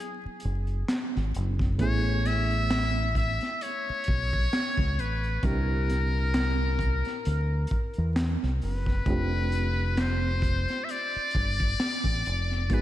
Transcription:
Already playing: F#3 B3 D4 E4 G#4
0.25 muted fingered electric bass stroke
0.40 closed hi-hat
0.45 F#1
0.67 closed hi-hat
0.88 snare, clap, closed hi-hat
1.16 G#1, snare
1.35 F#1, closed hi-hat
1.59 kick, snare
1.78 A1 A3 B3 C#4 E4 C#5, kick, closed hi-hat
1.82 G#4
2.25 E5, snare, closed hi-hat
2.51 closed hi-hat
2.70 snare, clap, closed hi-hat
3.15 E5, kick, closed hi-hat
3.41 snare, closed hi-hat
3.61 C#5, closed hi-hat
3.90 muted fingered electric bass stroke
4.04 closed hi-hat
4.08 B1, kick
4.31 kick, closed hi-hat
4.53 snare, clap, closed hi-hat
4.77 C#2, kick, snare
4.99 A1 B4, closed hi-hat
5.24 closed hi-hat
5.43 C2 A#2 C4 D4 E4 G4 A#4, kick, closed hi-hat
5.90 snare, closed hi-hat
6.34 snare, clap, closed hi-hat
6.79 kick, closed hi-hat
7.05 snare, closed hi-hat
7.25 D2, closed hi-hat
7.67 closed hi-hat
7.71 muted fingered electric bass stroke, kick
7.93 closed hi-hat
7.98 E2
8.16 snare, clap, closed hi-hat
8.43 C2, snare
8.62 F#1 B4, open hi-hat
8.86 kick, snare
9.06 F1 A3 C4 D4 F4 G4, kick, closed hi-hat
9.52 closed hi-hat
9.97 C5, snare, clap, closed hi-hat
10.42 kick, closed hi-hat
10.68 snare, closed hi-hat
10.84 E5
10.89 D5, closed hi-hat
11.16 muted fingered electric bass stroke
11.31 kick, closed hi-hat
11.36 G1
11.60 kick
11.80 snare, clap, closed hi-hat
12.04 A1, kick
12.25 F1, closed hi-hat
12.50 snare, closed hi-hat
12.70 G#1 G#3 B3 D#4 F#4 G#4 B4, kick, closed hi-hat

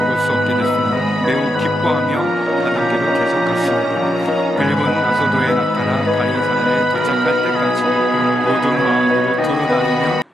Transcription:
Already playing: G#1 G#2 B3 D#4 B4 B5
0.00 B3 D#4 B4
0.13 B3
0.30 G#1 G#2 G#3
0.45 B3
0.60 B3 D#4 B4 E5
0.75 B3
0.92 G#1 G#2 G#3 D#5
1.08 B3
1.24 B3 D#4 B4 C#5
1.38 B3
1.53 G#1 G#2 G#3 B4
1.70 B3
1.85 B3 D#4 B4
2.01 B3
2.14 A#1 A#2 G3 C#4 A#4 A#5
2.29 A#3
2.45 C#4 D#4 A#4
2.62 D#4
2.76 A#1 A#2 C#4 G4
2.92 A#3
3.06 G3 C#4 D#4 A#4
3.21 A#3
3.36 A#1 A#2 C#4
3.51 D#4
3.65 C#4 D#4 A#4
3.81 A#3
3.96 A#1 A#2 G3
4.11 A#3
4.26 C#4 D#4 A#4
4.42 D#4
4.56 G#1 G#2 G#3 B3 B4 B5
4.72 B3
4.86 B3 D#4 B4
5.02 B3
5.17 G#1 G#2 G#3
5.32 B3
5.46 B3 D#4 B4 E5
5.62 B3
5.76 G#1 G#2 G#3 D#5
5.91 B3
6.05 B3 D#4 B4 C#5
6.20 B3
6.35 G#1 G#2 G#3 B4
6.50 B3
6.65 B3 D#4 B4
6.80 B3
6.94 B1 B2 G#3 A#4
7.10 B3
7.24 B3 D#4 B4
7.38 B3
7.54 B1 B2 G#3 G#4
7.69 B3
7.83 B3 D#4 B4
7.97 B3
8.13 B1 B2 G#3
8.28 B3
8.45 B3 D#4 B4
8.61 B3
8.76 B1 B2 G#3 C#5
8.92 B3
9.07 B3 D#4 B4
9.22 B3
9.36 D#2 D#3 B3 F#4 D#5 B5
9.68 B3 F#4 B4
9.98 D#2 D#3

